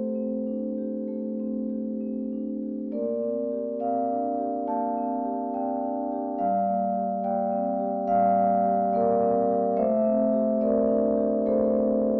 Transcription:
Already playing: A3 C4 G4 A4 C5
0.15 C4
0.46 D4
0.78 G4
1.08 A3
1.40 C4
1.70 G4
2.01 C4
2.32 D4
2.63 G4
2.92 A#3 A#4 D5
3.22 C4
3.52 G4
3.80 C4 D5 F5
4.10 D4
4.39 G4
4.68 A#3 F5 A5
4.97 C4
5.25 G4
5.54 C4 D5 G5
5.83 D4
6.12 G4
6.39 G3 D5 F5
6.68 A#3
6.96 G4
7.23 A#3 D5 G5
7.52 C4
7.79 G4
8.08 G3 D5 F5
8.36 A#3
8.64 G4
8.93 A#3 A#4 D5
9.23 C4
9.49 G4
9.77 A3 C5 E5
10.05 C4
10.33 G4
10.61 C4 A#4 D5
10.88 D4
11.17 G4
11.46 A3 A4 C5
11.77 C4
12.07 G4

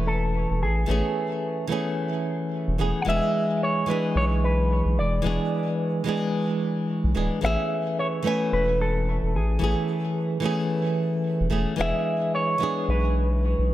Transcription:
Already playing: E1 E3 A3 B3 C#4 G#5
0.07 A4
0.51 E1
0.62 A1 G#4
0.86 A1 E3 A3 B3 C#4
0.91 G#4
1.67 E3 A3 B3 C#4
1.72 G#4
2.68 E1
2.78 E1 E3 A3 B3 C#4 G#4
3.02 E3 F#5
3.06 E1 G#3 B3 D4 G#4 E5
3.63 C#5
3.86 E3 G#3 B3 D4 B4
3.91 G#4
4.15 B1 C#5
4.44 B4
4.85 B1
4.97 E1 D5
5.22 E1 E3 G#3 B3 D4
5.26 G#4
6.04 E3 G#3 B3 D4
6.09 G#4
7.04 B1
7.15 D1 E3 G#3 B3 D4 G#4
7.41 A1 E3 A3 B3 C#4 E5
7.46 G#4
7.99 C#5
8.23 E3 A3 B3 C#4
8.27 B4 G#5
8.53 E1 B4
8.81 A4
9.23 E1
9.34 A1 G#4
9.59 A1 E3 A3 B3 C#4
9.64 G#4
10.40 E3 A3 B3
10.44 C#4 G#4
11.40 E1
11.50 E1 E3 A3 B3 C#4 G#4
11.76 E1 E3 G#3 B3 D4
11.81 G#4 E5
12.35 C#5
12.58 E3 G#3 B3 D4
12.63 G#4
12.88 B1 B4
13.58 B1
13.70 E1

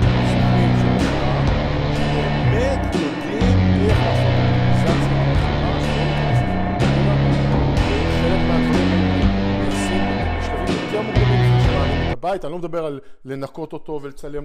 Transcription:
Already playing: B3 D4
0.00 B0 B1 E4, kick, crash
0.97 C#1 C#2, snare, crash
1.46 D1 D2, kick
1.95 crash
2.42 B0 B1
2.92 snare, crash
3.40 F#1 F#2, kick
3.88 B0 B1, kick, crash
4.84 C#1 C#2, crash
4.88 snare
5.33 D1 D2, kick
5.83 crash
6.31 B0 B1
6.80 C#1 C#2, snare, crash
7.31 snare
7.52 floor tom
7.76 E1 E2 E3 F#4, kick, crash
8.73 F#1 F#2, snare, crash
9.21 G1 G2, kick
9.71 crash
10.18 E1 E2
10.67 snare, crash
11.15 B1 B2, kick
11.63 E1 E2, kick, crash

